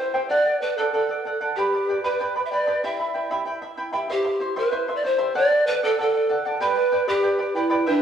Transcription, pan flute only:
0.00 C5
0.29 D5
0.61 B4
0.78 A4
0.93 A4
1.56 G4
2.04 B4
2.45 E5
2.52 D5
2.84 E5
4.12 G4
4.58 B4
4.96 D5
5.05 C5
5.36 D5
5.67 B4
5.84 A4
6.01 A4
6.62 B4
7.08 G4
7.55 E4
7.88 D4

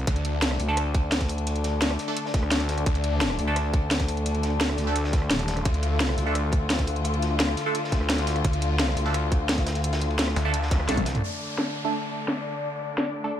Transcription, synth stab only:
0.68 A3 D4 A4
2.08 A3 D4 A4
3.47 A3 D4 A4
4.87 A3 D4 A4
6.26 A3 D4 A4
7.66 A3 D4 A4
9.06 A3 D4 A4
10.45 A3 D4 A4
10.89 A3 D4 A4
11.85 A3 D4 A4
13.24 A3 D4 A4

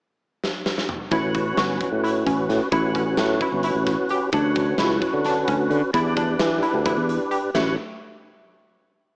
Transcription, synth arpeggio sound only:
1.12 E4
1.58 F#4
2.03 E4
2.26 C#4
2.73 E4
2.95 C#4
3.42 E4
3.64 E4
4.10 G4
4.34 D4
4.79 E4
5.25 D4
5.49 C#4
5.94 E4
6.18 D4
6.63 E4
6.86 E4
7.31 G4
7.55 A3

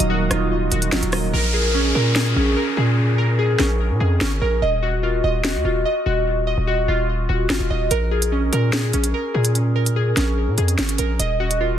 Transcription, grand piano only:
Already playing: D#3 F#3 A#3 D#4 F4
0.10 A#3
0.31 D#4
0.51 F4
0.72 D#3
0.92 F#3
1.13 A#3

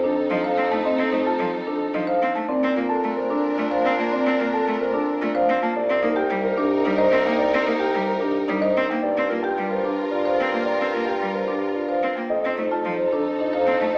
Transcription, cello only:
0.30 F3
0.57 C4
0.71 A3
0.98 C4
1.12 A3
1.39 F3
1.94 F3
2.22 C4
2.35 A3
2.63 C4
2.76 A#3
3.04 A3
3.58 A3
3.85 C4
3.99 A#3
4.26 C4
4.40 A#3
4.68 A3
5.22 A3
5.49 C4
5.62 A#3
5.89 C4
6.02 A#3
6.30 G3
6.85 G3
7.12 C4
7.26 A#3
7.54 C4
7.67 A#3
7.95 G3
8.49 G3
8.77 C4
8.91 A#3
9.17 C4
9.31 A#3
9.58 G3
10.40 C4
10.54 A#3
10.81 C4
10.95 A#3
11.22 G3
12.03 C4
12.17 A#3
12.45 C4
12.57 A3
12.85 F3
13.67 C4
13.81 A3

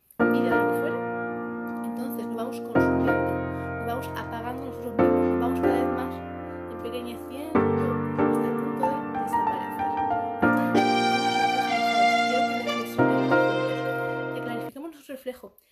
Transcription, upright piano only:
0.19 A#2 F3 A#3 D4 F4 A#4
0.51 A#3 D4 F4 A#4
2.75 F2 C3 C4 D#4 F4 A#4
3.07 C4 D#4 F4 A#4
4.99 F2 F3 C4 D4 F4 A4
5.63 C4 D4 F4 G4
7.55 G2 D3 A#3 D4 G4 A4
8.19 A#3 D4 G4 A4
8.83 A5
9.15 G5
9.33 A#5
9.47 A5
9.79 G5
9.97 G5
10.11 F5
10.42 A#2 F3 A#3 D4 F4 A#4
10.74 A#3 D4 F4 G4
12.98 C3 C4 D#4 F4 A#4
13.31 C4 D#4 F4 A#4

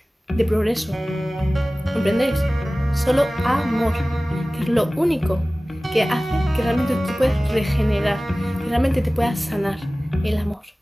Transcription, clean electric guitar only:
0.30 F#3
0.76 D#3
1.08 F#3
1.39 F#3
2.01 F#3
2.31 D#3
2.62 F#3
3.08 D#3
3.38 F3
3.69 D#3
4.00 C#3
4.31 F#3
4.62 F3
4.92 D#3
5.23 F#3
5.70 D#3
6.00 F#3
6.31 F#3
6.62 F3
6.93 F#3
7.25 D#3
7.53 F#3
7.99 D#3
8.29 F3
8.61 D#3
8.91 C#3
9.22 F#3
9.52 D#3
9.82 C#3
10.13 F#3

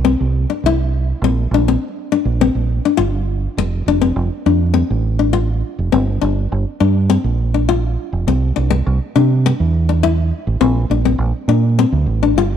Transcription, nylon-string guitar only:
0.05 C4
0.50 D4
0.66 E4
1.24 C4
1.54 D4
1.68 C4
2.12 D4
2.41 C4
2.85 D4
2.97 F4
3.58 muted nylon-string guitar stroke
3.88 D4
4.02 C4
4.46 D4
4.74 C4
5.19 D4
5.33 F4
5.92 C4
6.21 D4
6.80 D4
7.10 C4
7.54 D4
7.69 F4
8.28 C4
8.56 D4
8.70 muted nylon-string guitar stroke
9.16 D4
9.46 muted nylon-string guitar stroke
9.89 D4
10.03 E4
10.61 C4
10.91 D4
11.05 C4
11.49 D4
11.79 C4
12.23 D4
12.38 F4

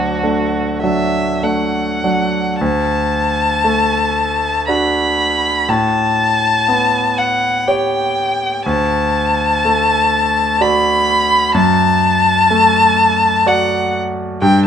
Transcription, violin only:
Already playing: F#4
0.83 E5
1.43 F#5
2.61 A5
4.68 B5
5.69 A5
7.18 F#5
7.68 G5
8.66 A5
10.62 B5
11.55 A5
13.48 F#5
14.42 G5

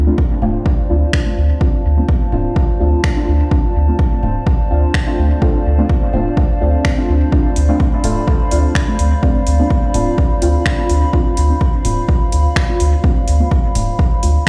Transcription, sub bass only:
0.42 D1
0.90 D2
1.37 D2
1.85 D2
2.32 D1
2.80 D2
3.28 D2
3.75 D2
4.23 D1
4.70 D2
5.18 D2
5.66 D2
6.13 D1
6.61 D2
7.09 D2
7.56 D2
8.04 D1
8.51 D2
8.99 D2
9.47 D2
9.94 D1
10.42 D2
10.89 D2
11.37 D2
11.85 D1
12.32 D2
12.80 D2
13.28 D2
13.75 D1
14.23 D2

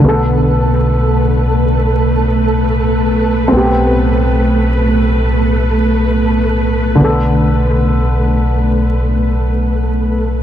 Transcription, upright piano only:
0.00 D3 B3
0.08 A4
3.48 C4
3.52 B3
3.57 G4
6.95 D3
7.00 B3
7.04 A4

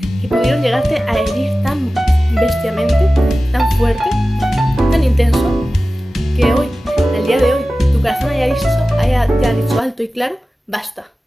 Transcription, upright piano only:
0.31 B3 D4 F4 A4 E5
0.74 D5
1.15 C#5
1.30 D5
1.96 F#5
2.37 E5
2.77 D5
2.92 E5
3.16 A3 C#4 D4 F#4
3.60 A5
4.00 G#5
4.42 F#5
4.58 A5
4.77 B3 C#4 E4 G4
5.32 B3 C#4 E4 G4
6.42 B2 C#4 D4 F#4 B4
6.87 D5
6.97 C#4 D4 F#4 A4
7.03 B4
7.28 A4
7.43 C#5
7.70 B4
8.09 F#5
8.24 D5
8.51 C#5
8.65 E5
8.91 D5
9.28 C#4 D4 F#4 A4
9.70 C#4 D4 F#4 B4

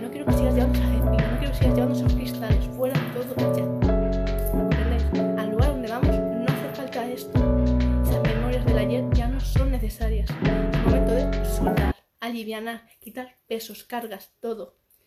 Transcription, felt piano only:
Already playing: F#3 C#4 G#4 A4 E5
0.27 B2 B3 A4
0.31 C#5 D5
1.00 B2 B3 A4
1.05 C#5 E5
1.63 B2 B3 A4
1.68 C#5 D5
3.37 B2 B3 A4
3.41 C#5 D5
3.82 F#3 C#4 G#4
3.87 A4 E5
4.53 F#3 C#4 G#4
4.58 A4 E5
5.13 F#3 C#4 G#4
5.17 A4 E5
6.02 F#3 C#4 G#4
6.07 A4 E5
7.35 B2 B3 A4
7.39 C#5 D5
8.07 B2 B3 A4
8.11 C#5 D5
8.66 B2 B3 A4
8.70 C#5 D5
10.42 F#3 C#4 G#4
10.47 A4 E5
10.86 F#3 C#4 G#4
10.90 A4 E5
11.61 F#3 C#4 G#4
11.65 A4 F#5

